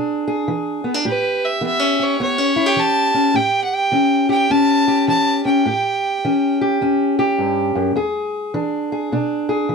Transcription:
Already playing: B2 D4 G#4
0.28 G#4
0.48 E3
0.84 B3
0.94 D4
1.05 A2 G4 B4
1.45 E5
1.61 E3 B3
1.66 E5
1.79 C#4
2.00 G4 C#5
2.20 E2 B3 C#5
2.38 C#4
2.56 E4
2.66 G4
2.76 E3 A5
3.14 C#4
3.34 A2 G4 G5
3.64 F#5
3.73 G5
3.92 E3 C#4
4.29 G4 G5
4.50 E2 C#4 A5
4.88 G4
5.08 E3 A5
5.45 C#4 G5
5.66 A2 G4
6.25 E3 C#4
6.61 G4
6.81 E2 C#4
7.19 G4
7.38 G2
7.75 F#2
7.96 E2 G#4
8.54 E3 D4
8.92 G#4
9.12 B2 D4
9.49 G#4
9.69 E3

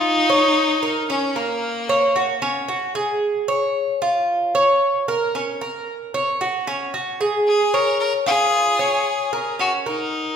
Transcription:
Already playing: D#4 F4
0.30 C#5
0.83 A#4
1.09 C#4
1.36 A#3 A#4
1.89 C#5
2.16 F#4
2.42 C#4
2.68 F#4
2.95 G#4
3.48 C#5
4.02 F4
4.55 C#5
5.08 A#4
5.35 C#4
5.61 A#4
6.14 C#5
6.41 F#4
6.67 C#4
6.94 F#4
7.21 G#4
7.47 G#4
7.74 A#4 C#5
8.00 A#4
8.26 F4 G#4
8.79 C#5
9.33 A#4
9.59 C#4 F#4
9.86 D#4 A#4

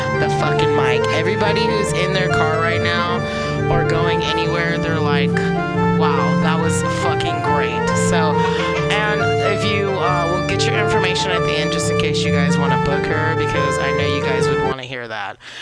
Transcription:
Already playing: D2 G2 D3 D4 C5
0.00 C4 E4 G4
0.14 D3 G4
0.39 D4 F4 A4
0.58 A2 A4
0.81 D4 F4 A4
0.93 A#4
1.01 A2 C5
1.25 A3 C4 E4 A4
1.45 E2 A#4
1.68 A3 C4 E4 C5
1.87 D2 D3 D5
2.10 A3 D4 F4 D5
2.30 A2 F5
2.53 A3 D4 F4 E5
2.72 G2 D5
2.96 A#3 D4 G4 C5
3.08 A#4
3.15 D2 D5
3.39 A#3 D4 G4
3.57 A2 G4
3.81 A3 C4 E4 F4
4.00 E2 A4
4.24 A3 C4 E4 A4
4.43 D2 D5
4.67 F3 D4 E4
4.88 A2
5.11 F3 D4 E4
5.30 D2 G4
5.54 F3 D4 E4 F4
5.73 A2 A4
5.98 F3 D4 E4 A4
6.09 A#4
6.17 C2 C5
6.40 G3 C4 A4
6.45 E4
6.61 G2 A#4
6.83 G3 C4 E4 C5
7.02 A#2 G4
7.25 A#3 D4 F4
7.30 F4
7.45 F2 A4
7.70 A#3 D4 F4 A4
7.79 A#4
7.88 A2 C5
8.13 A3 C4 E4 A4
8.32 E2 A#4
8.58 A3 C4 E4 C5
8.77 D2 D5
9.00 A3 D4 D5
9.06 F4
9.20 A2 F5
9.43 A3 D4 E5
9.49 F4
9.63 G2 D5
9.87 A#3 D4 G4 C5
9.97 A#4
10.05 D2 D5
10.32 A#3 D4 G4
10.49 A2 G4
10.74 A3 C4 E4 F4
10.93 E2 A4
11.18 A3 C4 E4 A4
11.30 E5
11.36 D2 D5
11.61 F3 D4 E4
11.81 A2
12.05 F3 D4 E4
12.24 G2 D5
12.49 G3 A#3 D4 A#4
12.68 D2 A4
12.91 G3 A#3 D4 G4
13.10 A2 A4
13.35 A3 C4 E4 A4
13.53 E2 C5
13.78 A3 C4 E4
13.97 G2 D5
14.21 G3 A3 D4 A#4
14.40 D2 A4
14.64 G3 A3 D4 G4

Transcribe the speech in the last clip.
the fucking mic. Everybody who's in their car right now or going anywhere, they're like, wow, that was fucking great. So, and if you uh, will get your information at the end just in case you guys want to book her because I know you guys would want to hear that.